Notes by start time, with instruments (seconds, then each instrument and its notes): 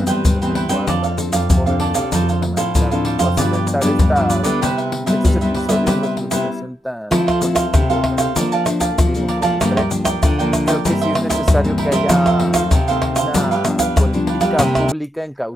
Already playing: nylon-string guitar G2 E3 B3 C4
0.07 nylon-string guitar G3, cavaquinho B4 C5 G5, pandeiro, shaker
0.25 nylon-string guitar G2 G3, pandeiro, shaker, surdo
0.42 nylon-string guitar E3 B3 C4, cavaquinho B4 C5 G5, pandeiro, shaker
0.55 cavaquinho E4 B4 C5 G5, pandeiro
0.69 nylon-string guitar G3 C4 D4 A4, cavaquinho B4 C5 G5, pandeiro, shaker
0.87 nylon-string guitar F2 F3, cavaquinho D4 A4 D5 F5, pandeiro, shaker, surdo
1.04 cavaquinho A4 D5 F5, pandeiro, shaker
1.17 nylon-string guitar C4 D4 A4, muted cavaquinho stroke, pandeiro, shaker
1.32 nylon-string guitar F2, cavaquinho A4 D5 F5, pandeiro, shaker
1.50 nylon-string guitar F2 C3, pandeiro, shaker, surdo
1.66 nylon-string guitar C4 D4 A4, cavaquinho A4 D5 F5, pandeiro, shaker
1.80 cavaquinho D4 A4 D5 F5, pandeiro
1.94 nylon-string guitar C3 C4 D4 A4, cavaquinho A4 D5 F5, pandeiro, shaker
2.12 nylon-string guitar F2 F3, cavaquinho D4 A4 C5 F5, pandeiro, shaker, surdo
2.29 cavaquinho A4 C5 F5, pandeiro, shaker
2.42 muted cavaquinho stroke, pandeiro
2.57 nylon-string guitar A2 C4 D4 A4, cavaquinho A4 C5 F5, pandeiro, shaker
2.75 nylon-string guitar A2 F3, pandeiro, shaker, surdo
2.91 nylon-string guitar C4 D4 A4, cavaquinho A4 C5 F5, pandeiro, shaker
3.05 cavaquinho D4 A4 C5 F5, pandeiro
3.19 nylon-string guitar F2, cavaquinho A4 C5 F5, pandeiro, shaker
3.37 nylon-string guitar G2 F3 B3 D4, cavaquinho F4 G4 B4 D5, pandeiro, shaker, surdo
3.53 cavaquinho G4 B4 D5, pandeiro, shaker
3.67 muted cavaquinho stroke, pandeiro, shaker
3.81 nylon-string guitar G2 F3 B3 D4, cavaquinho G4 B4 D5, pandeiro, shaker
3.99 nylon-string guitar G2 D3, pandeiro, shaker, surdo
4.15 nylon-string guitar F3 B3 D4, cavaquinho G4 B4 D5, pandeiro, shaker
4.29 cavaquinho F4 G4 B4 D5, pandeiro, shaker
4.43 nylon-string guitar D3 G3 B3 E4, cavaquinho G4 B4 D5, pandeiro, shaker
4.61 nylon-string guitar C3, cavaquinho G4 B4 C5 E5, pandeiro, shaker, surdo
4.78 cavaquinho B4 C5 E5, pandeiro, shaker
4.92 muted cavaquinho stroke, pandeiro
5.06 nylon-string guitar G3 B3 E4, cavaquinho B4 C5 E5, pandeiro, shaker
5.25 nylon-string guitar G2 G3, pandeiro, shaker, surdo
5.41 nylon-string guitar G3 B3 E4, cavaquinho B4 C5 E5, pandeiro, shaker
5.54 cavaquinho G4 B4 C5 E5, pandeiro
5.69 nylon-string guitar G3 B3 E4, cavaquinho B4 C5 E5, pandeiro, shaker
5.86 nylon-string guitar C3 G3 B3 E4, cavaquinho G4 B4 C5 E5, pandeiro, shaker, surdo
6.03 cavaquinho B4 C5 E5, pandeiro, shaker
6.17 muted cavaquinho stroke, pandeiro
6.31 nylon-string guitar C3 G3 B3 E4, cavaquinho B4 C5 E5, pandeiro, shaker
7.11 nylon-string guitar F3 C4 E4 A4, cavaquinho E4 A4 C5 F5, pandeiro, tamborim, shaker, surdo
7.27 cavaquinho A4 C5 F5, pandeiro, tamborim, shaker, surdo
7.41 nylon-string guitar C4 E4 A4, muted cavaquinho stroke, pandeiro, shaker
7.55 cavaquinho A4 C5 F5, pandeiro, tamborim, shaker, surdo
7.73 nylon-string guitar C3, cavaquinho E4 A4 C5 F5, pandeiro, tamborim, shaker, surdo
7.90 nylon-string guitar C4 E4 A4, cavaquinho A4 C5 F5, pandeiro, shaker
8.04 pandeiro, tamborim, surdo
8.18 cavaquinho A4 C5 F5, pandeiro, tamborim, shaker
8.36 nylon-string guitar F3 A#3 D4 A4, cavaquinho A#4 D5 F5 A5, pandeiro, shaker, surdo
8.52 cavaquinho D5 F5 A5, pandeiro, shaker
8.66 nylon-string guitar A#3 D4 A4, muted cavaquinho stroke, pandeiro, tamborim, shaker
8.80 cavaquinho D5 F5 A5, pandeiro, shaker, surdo
8.98 nylon-string guitar F3, pandeiro, tamborim, shaker, surdo
9.15 nylon-string guitar A#3 D4 A4, pandeiro, shaker
9.28 cavaquinho A#4 D5 F5 A5, pandeiro
9.42 nylon-string guitar F3, cavaquinho D5 F5 A5, pandeiro, shaker
9.60 nylon-string guitar G2 F3 G3 A#3 D4, cavaquinho F4 A#4 D5 G5, pandeiro, tamborim, shaker, surdo
9.77 cavaquinho A#4 D5 G5, pandeiro, tamborim, shaker, surdo
9.90 nylon-string guitar F3 A#3 D4, muted cavaquinho stroke, pandeiro, shaker
10.05 cavaquinho A#4 D5 G5, pandeiro, tamborim, shaker, surdo
10.22 nylon-string guitar D3, cavaquinho F4 A#4 D5 G5, pandeiro, tamborim, shaker, surdo
10.39 nylon-string guitar F3 A#3 D4, cavaquinho A#4 D5 G5, pandeiro, shaker
10.53 pandeiro, tamborim, shaker, surdo
10.67 cavaquinho A#4 D5 G5, pandeiro, tamborim, shaker
10.85 nylon-string guitar G2 E3 G3 A#3 C4, cavaquinho E4 A#4 C5 E5, pandeiro, shaker, surdo
11.01 cavaquinho A#4 C5 E5, pandeiro, shaker
11.15 nylon-string guitar E3 A#3 C4, muted cavaquinho stroke, pandeiro, tamborim
11.29 cavaquinho A#4 C5 E5, pandeiro, shaker, surdo
11.48 nylon-string guitar G2 G3, pandeiro, tamborim, shaker, surdo
11.64 nylon-string guitar E3 A#3 C4, pandeiro, shaker
11.78 cavaquinho E4 A#4 C5 E5, pandeiro, surdo
11.92 nylon-string guitar G3, cavaquinho A#4 C5 E5, pandeiro, shaker
12.09 nylon-string guitar F2 D#3 F3 A3 C4, cavaquinho D#4 A4 C5 F5, pandeiro, tamborim, shaker, surdo
12.26 cavaquinho A4 C5 F5, pandeiro, tamborim, shaker, surdo
12.39 nylon-string guitar D#3 A3 C4, muted cavaquinho stroke, pandeiro
12.54 cavaquinho A4 C5 F5, pandeiro, tamborim, shaker, surdo
12.71 nylon-string guitar C3, cavaquinho D#4 A4 C5 F5, pandeiro, tamborim, shaker, surdo
12.88 nylon-string guitar D#3 A3 C4, cavaquinho A4 C5 F5, pandeiro, shaker
13.02 pandeiro, tamborim, surdo
13.16 cavaquinho A4 C5 F5, pandeiro, tamborim, shaker
13.34 nylon-string guitar G2 F3 G3 B3 D4, cavaquinho D4 G4 B4 F5, pandeiro, shaker, surdo
13.51 cavaquinho G4 B4 F5, pandeiro, shaker
13.64 nylon-string guitar F3 B3 D4, muted cavaquinho stroke, pandeiro, tamborim, shaker
13.79 cavaquinho G4 B4 F5, pandeiro, shaker, surdo
13.96 nylon-string guitar D3 G3, pandeiro, tamborim, shaker, surdo
14.13 nylon-string guitar F3 B3 D4, pandeiro, shaker
14.27 cavaquinho D4 G4 B4 F5, pandeiro
14.41 nylon-string guitar G3, cavaquinho G4 B4 F5, pandeiro, shaker
14.58 nylon-string guitar C3 G3 A#3 E4, cavaquinho E4 A#4 C5 E5, pandeiro, tamborim, shaker, surdo
14.75 cavaquinho A#4 C5 E5, pandeiro, tamborim, shaker, surdo
14.89 muted cavaquinho stroke, pandeiro, shaker